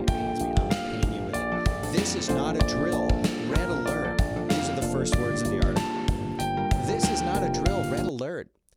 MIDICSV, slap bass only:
0, 0, Header, 1, 2, 480
1, 0, Start_track
1, 0, Tempo, 631579
1, 62, Time_signature, 4, 2, 24, 8
1, 6147, End_track
2, 0, Start_track
2, 0, Title_t, "Slap bass"
2, 0, Program_c, 0, 36
2, 61, Note_on_c, 0, 34, 89
2, 234, Note_off_c, 0, 34, 0
2, 306, Note_on_c, 0, 34, 83
2, 572, Note_off_c, 0, 34, 0
2, 782, Note_on_c, 0, 34, 95
2, 955, Note_off_c, 0, 34, 0
2, 1021, Note_on_c, 0, 34, 92
2, 1194, Note_off_c, 0, 34, 0
2, 1261, Note_on_c, 0, 34, 85
2, 1434, Note_off_c, 0, 34, 0
2, 1503, Note_on_c, 0, 41, 82
2, 1676, Note_off_c, 0, 41, 0
2, 1741, Note_on_c, 0, 33, 88
2, 1914, Note_off_c, 0, 33, 0
2, 1980, Note_on_c, 0, 34, 104
2, 2154, Note_off_c, 0, 34, 0
2, 2220, Note_on_c, 0, 34, 87
2, 2489, Note_off_c, 0, 34, 0
2, 2702, Note_on_c, 0, 34, 82
2, 2875, Note_off_c, 0, 34, 0
2, 2941, Note_on_c, 0, 34, 90
2, 3114, Note_off_c, 0, 34, 0
2, 3181, Note_on_c, 0, 34, 82
2, 3354, Note_off_c, 0, 34, 0
2, 3420, Note_on_c, 0, 41, 82
2, 3594, Note_off_c, 0, 41, 0
2, 3658, Note_on_c, 0, 29, 82
2, 3833, Note_off_c, 0, 29, 0
2, 3902, Note_on_c, 0, 31, 103
2, 4075, Note_off_c, 0, 31, 0
2, 4141, Note_on_c, 0, 31, 88
2, 4409, Note_off_c, 0, 31, 0
2, 4622, Note_on_c, 0, 31, 91
2, 4795, Note_off_c, 0, 31, 0
2, 4861, Note_on_c, 0, 31, 99
2, 5035, Note_off_c, 0, 31, 0
2, 5102, Note_on_c, 0, 31, 85
2, 5275, Note_off_c, 0, 31, 0
2, 5342, Note_on_c, 0, 38, 75
2, 5582, Note_on_c, 0, 29, 72
2, 5594, Note_off_c, 0, 38, 0
2, 5755, Note_off_c, 0, 29, 0
2, 5822, Note_on_c, 0, 31, 87
2, 5995, Note_off_c, 0, 31, 0
2, 6060, Note_on_c, 0, 31, 83
2, 6147, Note_off_c, 0, 31, 0
2, 6147, End_track
0, 0, End_of_file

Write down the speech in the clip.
It pains me, and I want to pain you with it. This is not a drill. Red alert. These are the first words of the article. This is not a drill. Red alert.